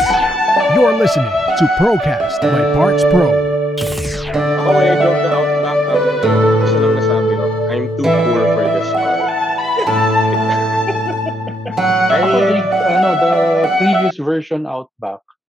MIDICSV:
0, 0, Header, 1, 5, 480
1, 0, Start_track
1, 0, Tempo, 921659
1, 302, Time_signature, 2, 2, 24, 8
1, 1265, Tempo, 961538
1, 2705, Tempo, 914634
1, 5105, Tempo, 947867
1, 6545, Tempo, 918836
1, 7265, End_track
2, 0, Start_track
2, 0, Title_t, "Kalimba"
2, 0, Program_c, 0, 108
2, 53, Note_on_c, 0, 81, 89
2, 247, Note_off_c, 0, 81, 0
2, 251, Note_on_c, 0, 76, 55
2, 294, Note_off_c, 0, 76, 0
2, 294, Note_on_c, 0, 74, 81
2, 755, Note_off_c, 0, 74, 0
2, 772, Note_on_c, 0, 78, 68
2, 1118, Note_off_c, 0, 78, 0
2, 1147, Note_on_c, 0, 76, 66
2, 1258, Note_off_c, 0, 76, 0
2, 1272, Note_on_c, 0, 74, 66
2, 1967, Note_off_c, 0, 74, 0
2, 2226, Note_on_c, 0, 74, 72
2, 2343, Note_off_c, 0, 74, 0
2, 2350, Note_on_c, 0, 81, 53
2, 2387, Note_off_c, 0, 81, 0
2, 2392, Note_on_c, 0, 78, 70
2, 2505, Note_off_c, 0, 78, 0
2, 2513, Note_on_c, 0, 78, 53
2, 2548, Note_off_c, 0, 78, 0
2, 2550, Note_on_c, 0, 76, 75
2, 2695, Note_off_c, 0, 76, 0
2, 2708, Note_on_c, 0, 74, 70
2, 2859, Note_off_c, 0, 74, 0
2, 2872, Note_on_c, 0, 74, 56
2, 2988, Note_off_c, 0, 74, 0
2, 3004, Note_on_c, 0, 74, 50
2, 3035, Note_off_c, 0, 74, 0
2, 3036, Note_on_c, 0, 71, 67
2, 3184, Note_off_c, 0, 71, 0
2, 3190, Note_on_c, 0, 69, 71
2, 3381, Note_off_c, 0, 69, 0
2, 3395, Note_on_c, 0, 71, 46
2, 3423, Note_on_c, 0, 69, 64
2, 3431, Note_off_c, 0, 71, 0
2, 3881, Note_off_c, 0, 69, 0
2, 4148, Note_on_c, 0, 76, 68
2, 4210, Note_off_c, 0, 76, 0
2, 4216, Note_on_c, 0, 76, 68
2, 4444, Note_off_c, 0, 76, 0
2, 4458, Note_on_c, 0, 76, 63
2, 4607, Note_off_c, 0, 76, 0
2, 4611, Note_on_c, 0, 78, 66
2, 5078, Note_off_c, 0, 78, 0
2, 5097, Note_on_c, 0, 81, 84
2, 5320, Note_off_c, 0, 81, 0
2, 5336, Note_on_c, 0, 81, 62
2, 5367, Note_off_c, 0, 81, 0
2, 5373, Note_on_c, 0, 81, 45
2, 5399, Note_off_c, 0, 81, 0
2, 5405, Note_on_c, 0, 81, 48
2, 5440, Note_off_c, 0, 81, 0
2, 5446, Note_on_c, 0, 81, 40
2, 5486, Note_off_c, 0, 81, 0
2, 5492, Note_on_c, 0, 81, 43
2, 5523, Note_off_c, 0, 81, 0
2, 5529, Note_on_c, 0, 81, 41
2, 5566, Note_off_c, 0, 81, 0
2, 5577, Note_on_c, 0, 81, 39
2, 5607, Note_off_c, 0, 81, 0
2, 5613, Note_on_c, 0, 81, 41
2, 5644, Note_off_c, 0, 81, 0
2, 5650, Note_on_c, 0, 81, 51
2, 5685, Note_off_c, 0, 81, 0
2, 5697, Note_on_c, 0, 81, 43
2, 5726, Note_off_c, 0, 81, 0
2, 5732, Note_on_c, 0, 81, 49
2, 5765, Note_off_c, 0, 81, 0
2, 6064, Note_on_c, 0, 78, 79
2, 6215, Note_off_c, 0, 78, 0
2, 6228, Note_on_c, 0, 76, 66
2, 6294, Note_off_c, 0, 76, 0
2, 6301, Note_on_c, 0, 76, 66
2, 6381, Note_off_c, 0, 76, 0
2, 6388, Note_on_c, 0, 74, 57
2, 6532, Note_off_c, 0, 74, 0
2, 6542, Note_on_c, 0, 78, 65
2, 6576, Note_off_c, 0, 78, 0
2, 6583, Note_on_c, 0, 78, 55
2, 6617, Note_off_c, 0, 78, 0
2, 6629, Note_on_c, 0, 78, 60
2, 6653, Note_off_c, 0, 78, 0
2, 6659, Note_on_c, 0, 78, 52
2, 6694, Note_off_c, 0, 78, 0
2, 6703, Note_on_c, 0, 78, 52
2, 6727, Note_off_c, 0, 78, 0
2, 6733, Note_on_c, 0, 78, 42
2, 6753, Note_off_c, 0, 78, 0
2, 6759, Note_on_c, 0, 78, 48
2, 6801, Note_off_c, 0, 78, 0
2, 6860, Note_on_c, 0, 74, 68
2, 7010, Note_off_c, 0, 74, 0
2, 7020, Note_on_c, 0, 78, 78
2, 7170, Note_off_c, 0, 78, 0
2, 7171, Note_on_c, 0, 76, 65
2, 7265, Note_off_c, 0, 76, 0
2, 7265, End_track
3, 0, Start_track
3, 0, Title_t, "Dizi"
3, 0, Program_c, 1, 73
3, 30, Note_on_c, 1, 83, 64
3, 69, Note_on_c, 1, 81, 83
3, 77, Note_off_c, 1, 83, 0
3, 300, Note_on_c, 1, 74, 74
3, 308, Note_off_c, 1, 81, 0
3, 540, Note_on_c, 1, 76, 72
3, 548, Note_off_c, 1, 74, 0
3, 660, Note_off_c, 1, 76, 0
3, 664, Note_on_c, 1, 76, 67
3, 779, Note_on_c, 1, 78, 79
3, 786, Note_off_c, 1, 76, 0
3, 1002, Note_off_c, 1, 78, 0
3, 1145, Note_on_c, 1, 76, 64
3, 1268, Note_on_c, 1, 74, 70
3, 1275, Note_off_c, 1, 76, 0
3, 1985, Note_off_c, 1, 74, 0
3, 2189, Note_on_c, 1, 76, 55
3, 2223, Note_on_c, 1, 74, 70
3, 2231, Note_off_c, 1, 76, 0
3, 2545, Note_off_c, 1, 74, 0
3, 2553, Note_on_c, 1, 76, 84
3, 2706, Note_on_c, 1, 74, 69
3, 2714, Note_off_c, 1, 76, 0
3, 2859, Note_off_c, 1, 74, 0
3, 2863, Note_on_c, 1, 74, 72
3, 3034, Note_on_c, 1, 71, 66
3, 3042, Note_off_c, 1, 74, 0
3, 3197, Note_on_c, 1, 69, 76
3, 3205, Note_off_c, 1, 71, 0
3, 3427, Note_off_c, 1, 69, 0
3, 3430, Note_on_c, 1, 69, 65
3, 3766, Note_off_c, 1, 69, 0
3, 3785, Note_on_c, 1, 74, 60
3, 3897, Note_off_c, 1, 74, 0
3, 4142, Note_on_c, 1, 76, 69
3, 4208, Note_off_c, 1, 76, 0
3, 4219, Note_on_c, 1, 76, 62
3, 4301, Note_on_c, 1, 74, 71
3, 4309, Note_off_c, 1, 76, 0
3, 4469, Note_on_c, 1, 76, 70
3, 4477, Note_off_c, 1, 74, 0
3, 4620, Note_on_c, 1, 78, 63
3, 4628, Note_off_c, 1, 76, 0
3, 4746, Note_on_c, 1, 83, 49
3, 4754, Note_off_c, 1, 78, 0
3, 4781, Note_on_c, 1, 81, 72
3, 4788, Note_off_c, 1, 83, 0
3, 4934, Note_off_c, 1, 81, 0
3, 4937, Note_on_c, 1, 83, 73
3, 5095, Note_on_c, 1, 81, 72
3, 5103, Note_off_c, 1, 83, 0
3, 5336, Note_off_c, 1, 81, 0
3, 5340, Note_on_c, 1, 81, 80
3, 5803, Note_off_c, 1, 81, 0
3, 6028, Note_on_c, 1, 81, 54
3, 6071, Note_on_c, 1, 78, 87
3, 6079, Note_off_c, 1, 81, 0
3, 6234, Note_on_c, 1, 76, 77
3, 6242, Note_off_c, 1, 78, 0
3, 6302, Note_off_c, 1, 76, 0
3, 6306, Note_on_c, 1, 76, 66
3, 6399, Note_on_c, 1, 74, 68
3, 6406, Note_off_c, 1, 76, 0
3, 6554, Note_on_c, 1, 78, 70
3, 6562, Note_off_c, 1, 74, 0
3, 6709, Note_on_c, 1, 76, 71
3, 6717, Note_off_c, 1, 78, 0
3, 7030, Note_on_c, 1, 78, 82
3, 7038, Note_off_c, 1, 76, 0
3, 7176, Note_off_c, 1, 78, 0
3, 7179, Note_on_c, 1, 76, 63
3, 7265, Note_off_c, 1, 76, 0
3, 7265, End_track
4, 0, Start_track
4, 0, Title_t, "Erhu"
4, 0, Program_c, 2, 110
4, 0, Note_on_c, 2, 78, 94
4, 69, Note_on_c, 2, 81, 100
4, 77, Note_off_c, 2, 78, 0
4, 311, Note_on_c, 2, 74, 91
4, 319, Note_off_c, 2, 81, 0
4, 541, Note_on_c, 2, 76, 77
4, 549, Note_off_c, 2, 74, 0
4, 661, Note_off_c, 2, 76, 0
4, 665, Note_on_c, 2, 76, 84
4, 779, Note_on_c, 2, 78, 84
4, 787, Note_off_c, 2, 76, 0
4, 1040, Note_on_c, 2, 74, 76
4, 1048, Note_off_c, 2, 78, 0
4, 1148, Note_on_c, 2, 76, 76
4, 1156, Note_off_c, 2, 74, 0
4, 1267, Note_off_c, 2, 76, 0
4, 1281, Note_on_c, 2, 74, 78
4, 1972, Note_off_c, 2, 74, 0
4, 2234, Note_on_c, 2, 74, 85
4, 2406, Note_on_c, 2, 78, 84
4, 2413, Note_off_c, 2, 74, 0
4, 2551, Note_on_c, 2, 76, 68
4, 2558, Note_off_c, 2, 78, 0
4, 2575, Note_on_c, 2, 74, 65
4, 2583, Note_off_c, 2, 76, 0
4, 2629, Note_on_c, 2, 76, 75
4, 2636, Note_off_c, 2, 74, 0
4, 2715, Note_on_c, 2, 74, 83
4, 2723, Note_off_c, 2, 76, 0
4, 2874, Note_off_c, 2, 74, 0
4, 2883, Note_on_c, 2, 74, 78
4, 3028, Note_off_c, 2, 74, 0
4, 3049, Note_on_c, 2, 71, 80
4, 3200, Note_on_c, 2, 69, 81
4, 3208, Note_off_c, 2, 71, 0
4, 3392, Note_off_c, 2, 69, 0
4, 3396, Note_on_c, 2, 71, 56
4, 3451, Note_on_c, 2, 69, 70
4, 3459, Note_off_c, 2, 71, 0
4, 3916, Note_off_c, 2, 69, 0
4, 4150, Note_on_c, 2, 76, 78
4, 4186, Note_on_c, 2, 74, 70
4, 4194, Note_off_c, 2, 76, 0
4, 4211, Note_on_c, 2, 76, 83
4, 4219, Note_off_c, 2, 74, 0
4, 4305, Note_on_c, 2, 74, 73
4, 4313, Note_off_c, 2, 76, 0
4, 4469, Note_on_c, 2, 76, 74
4, 4477, Note_off_c, 2, 74, 0
4, 4626, Note_on_c, 2, 78, 84
4, 4634, Note_off_c, 2, 76, 0
4, 4789, Note_on_c, 2, 81, 86
4, 4796, Note_off_c, 2, 78, 0
4, 4946, Note_on_c, 2, 83, 86
4, 4954, Note_off_c, 2, 81, 0
4, 5106, Note_off_c, 2, 83, 0
4, 5110, Note_on_c, 2, 81, 95
4, 5327, Note_off_c, 2, 81, 0
4, 5349, Note_on_c, 2, 81, 79
4, 5807, Note_off_c, 2, 81, 0
4, 6069, Note_on_c, 2, 78, 95
4, 6224, Note_on_c, 2, 76, 85
4, 6231, Note_off_c, 2, 78, 0
4, 6254, Note_on_c, 2, 78, 74
4, 6262, Note_off_c, 2, 76, 0
4, 6286, Note_on_c, 2, 76, 85
4, 6294, Note_off_c, 2, 78, 0
4, 6374, Note_on_c, 2, 74, 76
4, 6382, Note_off_c, 2, 76, 0
4, 6536, Note_on_c, 2, 78, 90
4, 6543, Note_off_c, 2, 74, 0
4, 6697, Note_on_c, 2, 76, 82
4, 6705, Note_off_c, 2, 78, 0
4, 6853, Note_on_c, 2, 74, 79
4, 6860, Note_off_c, 2, 76, 0
4, 7019, Note_on_c, 2, 78, 94
4, 7026, Note_off_c, 2, 74, 0
4, 7179, Note_on_c, 2, 76, 81
4, 7187, Note_off_c, 2, 78, 0
4, 7265, Note_off_c, 2, 76, 0
4, 7265, End_track
5, 0, Start_track
5, 0, Title_t, "Guzheng"
5, 0, Program_c, 3, 107
5, 0, Note_on_c, 3, 52, 53
5, 776, Note_off_c, 3, 52, 0
5, 1259, Note_on_c, 3, 50, 52
5, 2212, Note_off_c, 3, 50, 0
5, 2218, Note_on_c, 3, 50, 45
5, 3184, Note_on_c, 3, 45, 51
5, 3665, Note_off_c, 3, 50, 0
5, 4135, Note_on_c, 3, 52, 53
5, 4615, Note_off_c, 3, 45, 0
5, 5094, Note_on_c, 3, 45, 49
5, 5576, Note_off_c, 3, 52, 0
5, 6060, Note_on_c, 3, 54, 53
5, 6538, Note_off_c, 3, 45, 0
5, 7265, Note_off_c, 3, 54, 0
5, 7265, End_track
0, 0, End_of_file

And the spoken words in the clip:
You're listening to Procast by Parts Pro. Ako when I Talaga. drove the Outback, ang isa lang nasabi ko, I'm too poor for this car. I Ako, mean, Jake, ano, the previous version Outback,